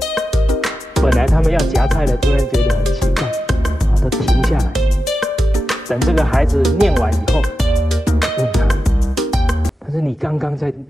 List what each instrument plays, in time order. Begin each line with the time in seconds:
0.02 synth pluck D#5, shaker
0.17 cross-stick, shaker
0.33 synth pluck G4 A#4, kick, closed hi-hat, shaker
0.49 synth pluck C4 D#4 G4 A#4, shaker
0.64 cross-stick, clap, shaker
0.80 shaker
0.96 808-style bass C2, synth pluck C4 D#4 G4 A#4, closed hi-hat, high bongo, low bongo, shaker
1.12 cross-stick, high bongo, shaker
1.28 808-style bass F1, kick, shaker
1.44 shaker
1.59 synth pluck C4 F4 G4 C5, closed hi-hat, high bongo, shaker
1.75 808-style bass F1, synth pluck G5, kick, shaker
1.91 cross-stick, shaker
2.07 high bongo, shaker
2.23 synth pluck C4 F4 G4 C5, kick, closed hi-hat, high bongo, shaker
2.39 shaker
2.54 808-style bass F1, synth pluck D5, kick, shaker
2.70 cross-stick, shaker
2.86 synth pluck G4 C5, closed hi-hat, shaker
3.01 808-style bass F1, synth pluck C4 F4 G4 C5, shaker
3.17 synth pluck D#5, cross-stick, clap, high bongo, shaker
3.33 shaker
3.49 808-style bass D2, synth pluck C4 F4 G4 C5, kick, cross-stick, closed hi-hat, high bongo, low bongo, shaker
3.65 cross-stick, high bongo, shaker
3.81 808-style bass G1, kick, shaker
3.97 shaker
4.12 synth pluck A#3 D4 G4 A4, closed hi-hat, high bongo, shaker
4.28 808-style bass A#1, synth pluck G5, kick, shaker
4.44 cross-stick, shaker
4.60 high bongo, shaker
4.75 808-style bass G1, synth pluck A#3 D4 G4 A4 C5, kick, closed hi-hat, high bongo, shaker
4.91 shaker
5.07 synth pluck D5, shaker
5.22 cross-stick, shaker
5.38 synth pluck G4 A4, kick, closed hi-hat, shaker
5.54 synth pluck A#3 D4 G4 A4, shaker
5.70 cross-stick, clap, shaker
5.86 shaker
6.01 808-style bass A#1, synth pluck A#3 D4 G4 A4, closed hi-hat, high bongo, low bongo, shaker
6.18 cross-stick, high bongo, shaker
6.33 808-style bass D#2, kick, shaker
6.49 shaker
6.65 synth pluck A#3 D#4 G4 A#4, closed hi-hat, high bongo, shaker
6.81 808-style bass D#2, synth pluck G5, kick, shaker
6.96 cross-stick, shaker
7.12 high bongo, shaker
7.28 synth pluck A#3 D#4 G4 A#4 C5, kick, closed hi-hat, high bongo, shaker
7.44 cross-stick, shaker
7.60 808-style bass D#2, synth pluck D5, kick, shaker
7.76 shaker
7.91 synth pluck G4 A#4, closed hi-hat, shaker
8.07 808-style bass D2, synth pluck A#3 D#4 G4 A#4, shaker
8.22 synth pluck D#5, cross-stick, clap, shaker
8.38 shaker
8.54 808-style bass G1, synth pluck A#3 D#4 G4 A#4, kick, closed hi-hat, high bongo, low bongo, shaker
8.70 cross-stick, high bongo, shaker
8.86 808-style bass C2, kick, shaker
9.02 shaker
9.17 synth pluck C4 D#4 G4 A#4, closed hi-hat, high bongo, shaker
9.33 808-style bass D#2, synth pluck G5, kick, shaker
9.49 cross-stick, shaker
9.65 high bongo, shaker